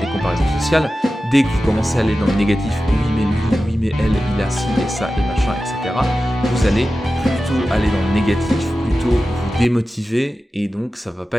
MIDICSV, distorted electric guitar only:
0, 0, Header, 1, 2, 480
1, 0, Start_track
1, 0, Tempo, 621762
1, 1272, Time_signature, 4, 2, 24, 8
1, 7450, End_track
2, 0, Start_track
2, 0, Title_t, "Distorted electric guitar"
2, 0, Program_c, 0, 30
2, 0, Note_on_c, 0, 52, 92
2, 147, Note_off_c, 0, 52, 0
2, 156, Note_on_c, 0, 45, 101
2, 307, Note_off_c, 0, 45, 0
2, 310, Note_on_c, 0, 50, 98
2, 624, Note_off_c, 0, 50, 0
2, 1114, Note_on_c, 0, 45, 95
2, 1267, Note_off_c, 0, 45, 0
2, 1268, Note_on_c, 0, 40, 97
2, 1583, Note_off_c, 0, 40, 0
2, 1588, Note_on_c, 0, 50, 93
2, 1743, Note_on_c, 0, 43, 102
2, 1744, Note_off_c, 0, 50, 0
2, 2060, Note_off_c, 0, 43, 0
2, 2066, Note_on_c, 0, 40, 103
2, 2223, Note_off_c, 0, 40, 0
2, 2223, Note_on_c, 0, 50, 99
2, 2540, Note_off_c, 0, 50, 0
2, 2549, Note_on_c, 0, 40, 91
2, 2697, Note_off_c, 0, 40, 0
2, 2706, Note_on_c, 0, 40, 72
2, 2966, Note_off_c, 0, 40, 0
2, 3031, Note_on_c, 0, 50, 98
2, 3185, Note_off_c, 0, 50, 0
2, 3188, Note_on_c, 0, 47, 101
2, 4619, Note_off_c, 0, 47, 0
2, 4628, Note_on_c, 0, 47, 94
2, 5105, Note_off_c, 0, 47, 0
2, 5108, Note_on_c, 0, 40, 76
2, 5113, Note_on_c, 0, 47, 83
2, 5559, Note_off_c, 0, 40, 0
2, 5561, Note_off_c, 0, 47, 0
2, 5588, Note_on_c, 0, 40, 74
2, 5593, Note_on_c, 0, 49, 85
2, 5881, Note_off_c, 0, 40, 0
2, 5883, Note_off_c, 0, 49, 0
2, 5917, Note_on_c, 0, 40, 72
2, 5922, Note_on_c, 0, 47, 73
2, 6058, Note_off_c, 0, 40, 0
2, 6061, Note_off_c, 0, 47, 0
2, 6071, Note_on_c, 0, 40, 75
2, 6075, Note_on_c, 0, 47, 87
2, 6521, Note_off_c, 0, 40, 0
2, 6523, Note_off_c, 0, 47, 0
2, 6551, Note_on_c, 0, 40, 73
2, 6556, Note_on_c, 0, 49, 81
2, 6843, Note_off_c, 0, 40, 0
2, 6845, Note_off_c, 0, 49, 0
2, 6873, Note_on_c, 0, 40, 75
2, 6879, Note_on_c, 0, 47, 72
2, 7017, Note_off_c, 0, 40, 0
2, 7020, Note_off_c, 0, 47, 0
2, 7032, Note_on_c, 0, 40, 78
2, 7037, Note_on_c, 0, 47, 82
2, 7450, Note_off_c, 0, 40, 0
2, 7450, Note_off_c, 0, 47, 0
2, 7450, End_track
0, 0, End_of_file